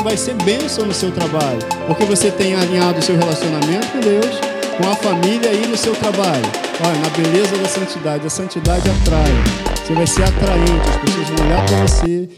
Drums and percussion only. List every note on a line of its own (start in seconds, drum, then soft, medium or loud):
0.10 snare medium
0.10 closed hi-hat medium
0.40 snare medium
0.40 closed hi-hat medium
0.40 low woodblock medium
0.50 closed hi-hat soft
0.60 snare medium
0.60 closed hi-hat medium
0.80 closed hi-hat medium
0.90 snare medium
1.00 closed hi-hat medium
1.20 snare medium
1.20 closed hi-hat soft
1.20 low woodblock medium
1.41 snare medium
1.41 closed hi-hat medium
1.61 closed hi-hat medium
1.71 closed hi-hat medium
1.71 low woodblock medium
1.91 low woodblock medium
2.01 snare medium
2.01 closed hi-hat medium
2.01 low woodblock medium
2.11 closed hi-hat soft
2.21 snare medium
2.21 closed hi-hat medium
2.41 snare medium
2.41 closed hi-hat soft
2.61 snare medium
2.61 closed hi-hat medium
2.81 snare medium
2.81 closed hi-hat medium
2.81 low woodblock medium
3.02 snare medium
3.02 closed hi-hat medium
3.22 snare medium
3.22 closed hi-hat medium
3.22 low woodblock medium
3.32 closed hi-hat medium
3.42 snare medium
3.62 snare medium
3.62 open hi-hat medium
3.62 low woodblock medium
3.72 closed hi-hat soft
3.82 snare medium
3.82 closed hi-hat medium
4.02 snare medium
4.02 closed hi-hat soft
4.22 snare medium
4.22 closed hi-hat medium
4.43 snare medium
4.43 closed hi-hat medium
4.43 low woodblock medium
4.63 snare medium
4.63 closed hi-hat medium
4.83 snare medium
4.83 closed hi-hat medium
4.93 closed hi-hat medium
4.93 low woodblock medium
5.03 snare medium
5.13 low woodblock medium
5.23 snare medium
5.23 open hi-hat medium
5.23 low woodblock medium
5.33 closed hi-hat soft
5.43 snare medium
5.43 closed hi-hat medium
5.53 snare medium
5.63 snare medium
5.63 closed hi-hat medium
5.74 snare medium
5.83 snare loud
5.83 closed hi-hat medium
5.94 snare medium
6.04 snare medium
6.04 closed hi-hat medium
6.04 low woodblock medium
6.14 snare medium
6.24 snare loud
6.24 closed hi-hat medium
6.34 snare medium
6.44 snare loud
6.44 closed hi-hat medium
6.44 low woodblock medium
6.54 snare medium
6.54 closed hi-hat medium
6.64 snare loud
6.74 snare medium
6.84 snare loud
6.84 open hi-hat loud
6.84 low woodblock medium
6.94 snare medium
6.94 closed hi-hat soft
7.04 snare loud
7.04 closed hi-hat medium
7.14 snare medium
7.24 snare loud
7.24 closed hi-hat medium
7.35 snare medium
7.45 snare loud
7.45 closed hi-hat medium
7.55 snare medium
7.55 closed hi-hat soft
7.65 snare loud
7.65 closed hi-hat medium
7.65 low woodblock medium
7.75 snare medium
8.65 kick loud
8.65 closed hi-hat medium
8.65 crash loud
8.86 closed hi-hat medium
8.96 kick medium
9.06 closed hi-hat medium
9.26 closed hi-hat medium
9.46 snare loud
9.46 closed hi-hat medium
9.66 closed hi-hat medium
9.66 low woodblock medium
9.76 closed hi-hat medium
9.96 low woodblock medium
10.06 open hi-hat medium
10.17 closed hi-hat soft
10.26 kick loud
10.26 closed hi-hat medium
10.47 closed hi-hat medium
10.67 closed hi-hat medium
10.87 closed hi-hat medium
11.07 snare loud
11.07 closed hi-hat medium
11.27 closed hi-hat medium
11.37 closed hi-hat medium
11.57 low woodblock medium
11.67 open hi-hat medium
11.78 closed hi-hat soft
11.87 kick loud
11.87 closed hi-hat medium